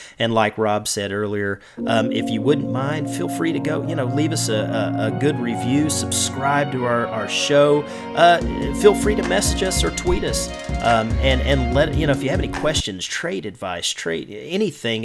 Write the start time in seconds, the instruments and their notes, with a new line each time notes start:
1.77 ambient pad A#2 F3 C#4 C5, grand piano A#3 F4 C5, violin section A#4
1.81 grand piano C#4
2.00 violin section C5
2.21 violin section F5
2.41 violin section C5
2.83 violin section D#5
3.03 violin section F5
3.45 violin section A#4
3.65 violin section C#5
3.86 violin section D#5
4.07 violin section F5
4.48 violin section C#5
4.69 violin section D#5
4.90 violin section F5
5.07 ambient pad F#2 A#3 C#4 A#4, grand piano F3 F#3 C#4, violin section F#5
5.12 grand piano A#4
5.31 violin section G#5
5.52 violin section F#5
5.72 violin section C#5
6.13 violin section F5
6.34 violin section F#5
6.76 violin section A#4
6.97 violin section C#5
7.17 violin section D#5
7.39 violin section C#5
7.58 violin section C5
7.90 violin section A#4
8.40 808-style bass A#1, grand piano A#3 F4 C5, violin section A#4, kick, closed hi-hat
8.44 grand piano C#4
8.62 808-style bass A#1, violin section C5, kick, closed hi-hat
8.83 violin section F5, closed hi-hat
9.03 808-style bass A#1, violin section C5, kick, closed hi-hat
9.24 clap, closed hi-hat
9.45 808-style bass A#1, violin section D#5, closed hi-hat
9.56 closed hi-hat
9.65 violin section F5, closed hi-hat
9.76 808-style bass A#1, kick
9.87 closed hi-hat
10.07 808-style bass A#1, violin section A#4, kick, closed hi-hat
10.27 808-style bass A#1, violin section C#5, kick, closed hi-hat
10.48 violin section D#5, closed hi-hat
10.54 closed hi-hat
10.59 closed hi-hat
10.64 closed hi-hat
10.69 808-style bass A#1, violin section F5, kick, closed hi-hat
10.74 closed hi-hat
10.80 closed hi-hat
10.85 closed hi-hat
10.89 clap, closed hi-hat
11.10 808-style bass C#2, violin section C#5, kick, closed hi-hat
11.31 violin section D#5, closed hi-hat
11.52 violin section F5, closed hi-hat
11.70 808-style bass F#1, grand piano F#3 C#4 F4, kick, closed hi-hat
11.74 grand piano A#4
11.93 808-style bass F#1, kick, closed hi-hat
12.14 closed hi-hat
12.35 808-style bass F1, kick, closed hi-hat
12.55 clap, closed hi-hat
12.76 808-style bass F#1, closed hi-hat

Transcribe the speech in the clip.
And like Rob said earlier, um, if you wouldn't mind, feel free to go, you know, leave us a, a, a good review, subscribe to our, our show. Uh, feel free to message us or tweet us. Um, and and let you know if you have any questions, trade advice, trade anything